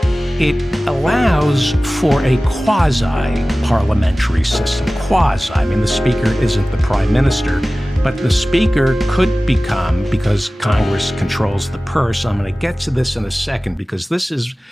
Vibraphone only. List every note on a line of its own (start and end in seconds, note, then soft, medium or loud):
0.04 1.46 F4 loud
1.43 2.13 D4 loud
2.12 2.82 C4 medium
2.82 4.15 A#3 medium
5.56 6.55 F4 loud
6.94 7.59 D4 loud
7.97 8.19 D#4 loud
8.18 10.34 F4 loud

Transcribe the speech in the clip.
it allows for a quasi parliamentary system. Quasi, I mean, the speaker isn't the prime minister, but the speaker could become, because Congress controls the purse. I'm going to get to this in a second because this is